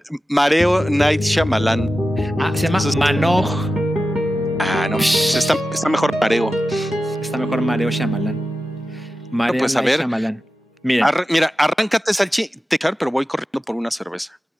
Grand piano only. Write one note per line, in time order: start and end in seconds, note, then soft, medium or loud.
0.60 0.98 G#2 medium
0.80 1.78 D#3 medium
0.99 1.37 G#2 medium
1.19 2.18 G#3 medium
1.39 1.77 G#2 medium
1.59 2.57 B3 medium
1.78 2.16 G#2 medium
1.98 2.97 D#4 medium
2.18 2.56 G#2 medium
2.38 3.36 D#3 medium
2.57 2.95 G#2 medium
2.77 3.76 G#3 medium
2.97 3.35 G#2 medium
3.17 3.76 B3 medium
3.36 3.76 G#2 medium
3.56 3.76 D#4 medium
3.76 4.14 D#3 medium
3.96 4.94 G3 medium
4.15 4.53 D#3 medium
4.35 5.34 A#3 medium
4.55 4.93 D#3 medium
4.74 5.73 D#4 medium
4.94 5.93 D#3 medium
5.14 6.13 D#5 medium